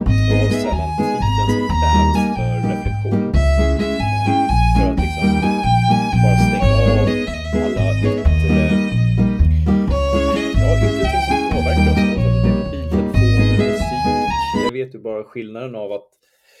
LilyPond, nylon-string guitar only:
\new Staff \with { instrumentName = "Nylon-string guitar" } { \time 7/8 \tempo 4 = 128 r8 <aes ces' ees' aes'>8 <aes ces' ees' aes'>8 r8 <aes ces' ees' aes'>8 r8 <aes ces' ees' aes'>8 | r8 <g bes ees' g'>8 <g bes ees' g'>8 r8 <g bes ees' g'>8 r8 <g bes ees' g'>8 | r8 <aes des' fes' aes'>8 <aes des' fes' aes'>8 r8 <aes des' fes' aes'>8 r8 <aes des' fes' aes'>8 | r8 <g bes ees' g'>8 <g bes ees' g'>8 r8 <g bes ees' g'>8 r8 <g bes ees' g'>8 |
r8 <aes ces' ees' aes'>8 <aes ces' ees' aes'>8 r8 <aes ces' ees' aes'>8 r8 <aes ces' ees' aes'>8 | r8 <g bes ees' g'>8 <g bes ees' g'>8 r8 <g bes ees' g'>8 r8 <g bes ees' g'>8 | r8 <aes des' fes' aes'>8 <aes des' fes' aes'>8 r8 <aes des' fes' aes'>8 r8 <aes des' fes' aes'>8 | r8 <g bes ees' g'>8 <g bes ees' g'>8 r8 <g bes ees' g'>8 r8 <g bes ees' g'>8 |
r8 <aes ces' ees' aes'>8 <aes ces' ees' aes'>8 r8 <aes ces' ees' aes'>8 r8 <aes ces' ees' aes'>8 | }